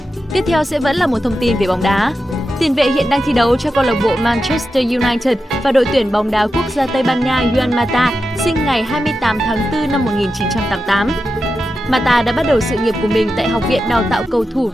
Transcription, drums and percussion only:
0.13 closed hi-hat soft
0.30 closed hi-hat medium
0.46 kick medium
0.46 closed hi-hat medium
0.64 closed hi-hat medium
0.81 closed hi-hat medium
0.97 snare loud
0.97 closed hi-hat medium
1.15 closed hi-hat medium
1.31 kick medium
1.31 closed hi-hat soft
1.47 kick medium
1.47 closed hi-hat medium
1.65 closed hi-hat medium
1.82 closed hi-hat medium
1.98 snare medium
1.98 closed hi-hat medium
2.15 closed hi-hat medium
2.32 closed hi-hat medium
2.49 kick loud
2.49 closed hi-hat medium
2.67 closed hi-hat medium
2.84 closed hi-hat medium
3.01 snare loud
3.01 closed hi-hat medium
3.17 closed hi-hat soft
3.33 kick medium
3.33 closed hi-hat medium
3.50 kick loud
3.50 closed hi-hat medium
3.67 closed hi-hat medium
3.84 closed hi-hat soft
4.00 snare medium
4.00 closed hi-hat medium
4.17 closed hi-hat medium
4.33 closed hi-hat soft
4.50 kick medium
4.50 snare medium
5.02 kick medium
5.02 snare medium
5.53 kick medium
5.53 snare medium
5.86 kick medium
5.86 snare medium
6.54 kick medium
6.54 crash medium
6.71 ride medium
6.89 ride medium
7.05 snare loud
7.05 ride medium
7.22 ride medium
7.38 kick medium
7.38 ride medium
7.55 kick loud
7.55 ride medium
7.72 ride medium
7.88 ride medium
8.05 snare medium
8.05 ride medium
8.22 ride medium
8.40 ride medium
8.56 kick medium
8.56 ride medium
8.73 ride medium
8.90 ride medium
9.07 snare loud
9.07 ride medium
9.24 ride medium
9.40 kick medium
9.40 snare soft
9.40 ride medium
9.57 kick medium
9.57 ride medium
9.74 ride medium
9.90 ride medium
10.07 snare loud
10.07 ride medium
10.23 ride medium
10.40 ride medium
10.57 kick medium
10.57 ride medium
10.75 ride medium
10.91 ride medium
11.08 snare loud
11.08 ride medium
11.26 ride medium
11.43 kick medium
11.43 snare soft
11.43 ride medium
11.60 kick medium
11.60 ride medium
11.77 ride medium
11.94 ride medium
12.10 snare loud
12.10 ride medium
12.27 ride medium
12.44 ride medium
12.61 kick loud
12.61 ride medium
12.78 ride medium
12.95 ride medium
13.11 snare loud
13.11 ride medium
13.29 ride medium
13.46 ride medium
13.62 kick medium
13.62 ride medium
13.79 ride medium
13.95 kick medium
13.95 ride medium
14.12 snare medium
14.12 ride medium

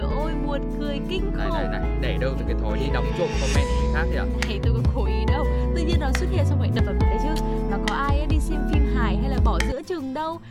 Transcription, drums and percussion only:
3.55 kick loud
3.55 crash loud
4.42 finger snap loud
4.63 kick loud
4.85 kick loud
5.28 kick loud
5.92 kick loud
6.15 finger snap loud
6.79 kick loud
7.01 kick loud
7.88 finger snap loud
8.09 kick medium
8.30 kick loud
8.73 kick loud
9.38 kick loud
9.60 finger snap loud

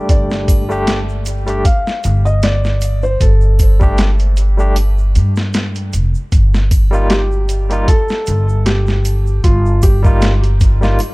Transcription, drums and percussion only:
0.09 kick loud
0.09 closed hi-hat medium
0.09 shaker soft
0.31 snare soft
0.31 shaker soft
0.48 kick medium
0.48 closed hi-hat medium
0.48 triangle medium
0.48 shaker medium
0.71 shaker soft
0.87 snare loud
0.87 closed hi-hat medium
0.87 shaker soft
1.09 shaker soft
1.26 closed hi-hat medium
1.26 shaker medium
1.47 closed hi-hat soft
1.47 shaker soft
1.65 kick loud
1.65 closed hi-hat medium
1.65 shaker medium
1.87 snare soft
1.87 shaker soft
2.04 closed hi-hat medium
2.04 shaker medium
2.26 shaker soft
2.42 snare loud
2.42 closed hi-hat medium
2.42 shaker soft
2.64 snare soft
2.64 shaker soft
2.81 closed hi-hat medium
2.81 triangle medium
2.81 shaker medium
3.03 shaker soft
3.21 kick loud
3.21 closed hi-hat medium
3.21 shaker soft
3.41 shaker soft
3.59 kick medium
3.59 closed hi-hat medium
3.59 triangle medium
3.59 shaker medium
3.81 kick medium
3.81 shaker soft
3.98 snare loud
3.98 closed hi-hat medium
3.98 shaker soft
4.19 closed hi-hat soft
4.19 shaker soft
4.37 closed hi-hat medium
4.37 shaker medium
4.59 shaker soft
4.76 closed hi-hat medium
4.76 triangle medium
4.76 shaker soft
4.98 shaker soft
5.15 closed hi-hat medium
5.15 shaker medium
5.36 snare medium
5.36 shaker soft
5.54 snare loud
5.54 closed hi-hat medium
5.54 shaker soft
5.75 closed hi-hat soft
5.75 shaker soft
5.93 closed hi-hat medium
5.93 shaker medium
6.15 shaker soft
6.32 kick loud
6.32 closed hi-hat medium
6.32 shaker medium
6.54 snare soft
6.54 shaker soft
6.71 kick medium
6.71 closed hi-hat medium
6.71 triangle medium
6.71 shaker medium
6.93 shaker soft
7.10 snare loud
7.10 closed hi-hat medium
7.10 shaker soft
7.32 shaker soft
7.49 closed hi-hat medium
7.49 shaker medium
7.71 closed hi-hat soft
7.71 shaker soft
7.88 kick loud
7.88 closed hi-hat medium
7.88 shaker soft
8.09 snare soft
8.09 shaker soft
8.27 closed hi-hat medium
8.27 shaker medium
8.49 shaker soft
8.66 snare loud
8.66 closed hi-hat medium
8.66 shaker soft
8.87 snare soft
8.87 shaker soft
9.05 closed hi-hat medium
9.05 triangle medium
9.05 shaker medium
9.27 shaker soft
9.44 kick loud
9.44 closed hi-hat medium
9.44 shaker soft
9.66 shaker soft
9.82 kick medium
9.82 closed hi-hat medium
9.82 triangle medium
9.82 shaker medium
10.04 kick medium
10.04 shaker soft
10.21 snare loud
10.21 closed hi-hat medium
10.21 shaker medium
10.44 closed hi-hat soft
10.44 shaker soft
10.60 kick medium
10.60 closed hi-hat medium
10.60 shaker medium
10.83 snare soft
10.83 shaker soft
10.99 closed hi-hat medium
10.99 triangle medium
10.99 shaker soft

